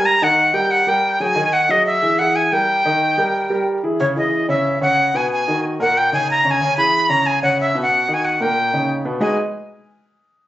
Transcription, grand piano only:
X:1
M:4/4
L:1/8
Q:1/4=183
K:G#m
V:1 name="Grand piano"
[=G,=GA] [D,Dd]2 [G,GA]2 [G,GA]2 [F,F^G] | [D,Dd]2 [F,FG]2 [E,EG] [E,EG]2 [=G,=GA]- | [=G,=GA] [D,Dd]2 [G,GA]2 [G,GA]2 [E,E^G] | [C,Cc] [E,EG]2 [C,Cc]2 [C,Cc]2 [B,,B,B]- |
[B,,B,B] [D,DF]2 [A,,A,A]2 [C,CD]2 [C,Cc] | [C,Cc] [E,EG]2 [C,Cc]2 [C,Cc]2 [B,,B,B]- | [B,,B,B] [D,DF]2 [A,,A,A]2 [C,CD]2 [B,,B,B] | [G,DFGBd] z6 z |]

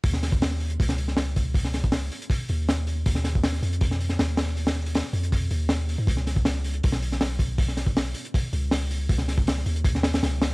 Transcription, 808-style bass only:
X:1
M:4/4
L:1/16
Q:1/4=159
K:Dbmix
V:1 name="808-style bass" clef=bass
E,,8 D,,8- | D,,6 z4 E,,6 | E,,6 F,,6 E,,4- | E,,4- E,, z F,,4 E,,4- E,, A,, |
D,,8 C,,8- | C,,6 z4 D,,6 | D,,6 E,,6 D,,4 |]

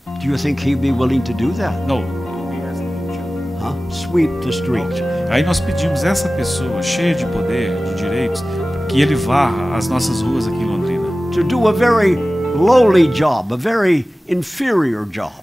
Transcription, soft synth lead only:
X:1
M:4/4
L:1/16
Q:1/4=109
K:Bblyd
V:1 name="Soft synth lead"
z16 | z12 z2 G2 | B3 c3 _d2 d3 c3 B2 | c4 B4 B4 G2 B2 |
G3 F3 E2 E3 F3 G2 | F4 A4 A4 c2 A2 |]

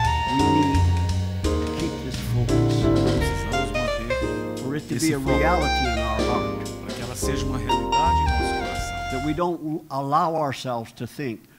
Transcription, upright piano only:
X:1
M:3/4
L:1/8
Q:"Swing" 1/4=172
K:Ebdor
V:1 name="Upright piano"
z2 [A,DGB] z3 | z2 [B,EAc]3 z | z2 [=D,=G,C=E]2 [D,G,CE]2 | [K:Fdor] z2 [A,DGc] z3 |
[F,B,EA]3 z3 | [F,B,EA]3 z2 [F,A,B,E] | [G,CFB]3 z2 [A,DGc]- | [A,DGc]2 [G,CFB]3 z |
[G,CFB] z4 z |]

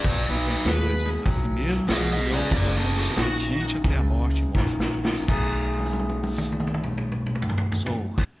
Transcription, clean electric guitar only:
X:1
M:4/4
L:1/8
Q:"Swing" 1/4=87
K:Bmix
V:1 name="Clean electric guitar" clef=bass
[B,,F,]2 [B,,G,] [B,,G,] [B,,F,]2 [B,,G,] [B,,G,] | [F,,C,]2 [F,,D,] [F,,D,] [F,,C,]2 [F,,D,] [F,,D,] | [B,,A,DG]8 |]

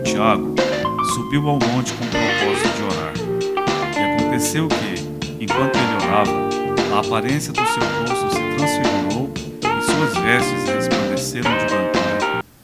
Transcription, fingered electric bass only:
X:1
M:4/4
L:1/16
Q:1/4=116
K:Gm
V:1 name="Fingered electric bass" clef=bass
D,,3 D,,3 A,,,2 A,,, z D,,2 C,,2 A,,,2 | G,,,2 z F,,,2 z G,,, z B,,,2 z2 D,,2 z F,,, | G,,,3 G,,,3 D,,2 D,, z F,,, z G,, z F,, z | G,,,2 z F,,,2 z G,,, z B,,,2 z2 D,,2 z F,,, |
G,,,3 G,,,3 D,,2 D,, z F,,, z G,, z F,, z | C,,2 z B,,,2 z C,, z E,,2 z2 G,,2 z B,,, |]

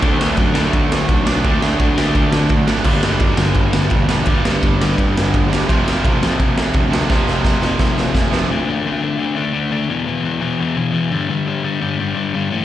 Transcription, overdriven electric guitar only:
X:1
M:4/4
L:1/8
Q:1/4=170
K:Dlyd
V:1 name="Overdriven electric guitar" clef=bass
[D,A,D]3 [D,A,D]4- [D,A,D] | [D,A,D]3 [D,A,D]4- [D,A,D] | [=G,,D,=G,]3 [G,,D,G,]4- [G,,D,G,] | [=G,,D,=G,]3 [G,,D,G,]4- [G,,D,G,] |
[=F,,=C,=F,]3 [F,,C,F,]4- [F,,C,F,] | [=F,,=C,=F,]3 [F,,C,F,]4- [F,,C,F,] | [D,A,D] [D,A,D] [D,A,D] [D,A,D] [D,A,D] [D,A,D] [D,A,D] [D,A,D] | [E,,B,,E,] [E,,B,,E,] [E,,B,,E,] [E,,B,,E,] [E,,B,,E,] [E,,B,,E,] [E,,B,,E,] [=G,,D,=G,] |
[=G,,D,=G,] [G,,D,G,] [G,,D,G,] [G,,D,G,] [G,,D,G,] [G,,D,G,] [G,,D,G,] [A,,E,A,] |]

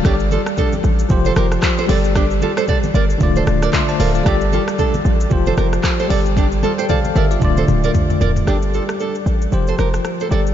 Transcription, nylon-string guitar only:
X:1
M:4/4
L:1/16
Q:"Swing 16ths" 1/4=114
K:F
V:1 name="Nylon-string guitar"
[DG] z [FA] z [DA]2 z3 [Ac] [GB] z2 [Ac] [Ad] z | [DG] z [FA] [Ac] [Ad] z [Bd] z2 [Ac] z [Bd] z2 [Bd] z | [DG] z [FA] z [DA]2 z3 [Ac] [GB] z2 [Ac] [Ad] z | [DG] z [FA] [Ac] [Ad] z [Bd] z2 [Ac] z [Bd] z2 [Bd] z |
[DG] z [FA] z [DA]2 z3 [Ac] [GB] z2 [Ac] [Ad] z |]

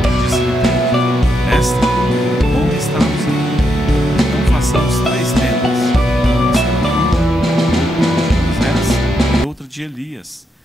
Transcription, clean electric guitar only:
X:1
M:4/4
L:1/8
Q:1/4=102
K:Bm
V:1 name="Clean electric guitar"
d e2 d2 B B2 | A2 z6 | d e2 f d d e d- | d6 z2 |]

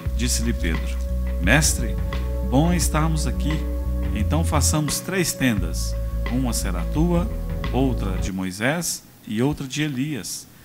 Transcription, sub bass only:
X:1
M:4/4
L:1/16
Q:"Swing 16ths" 1/4=87
K:Bdor
V:1 name="Sub bass" clef=bass
B,,,3 B,,,3 B,,,4 A,,,2 B,,,4- | B,,,3 B,,,3 B,,,2 E,,2 E,, z4 z | A,,,3 A,,,3 A,,,4 E,,,2 A,,,4 |]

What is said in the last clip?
disse-lhe Pedro: Mestre, bom é estarmos aqui. Então façamos três tendas: uma será tua, outra de Moisés e outra de Elias,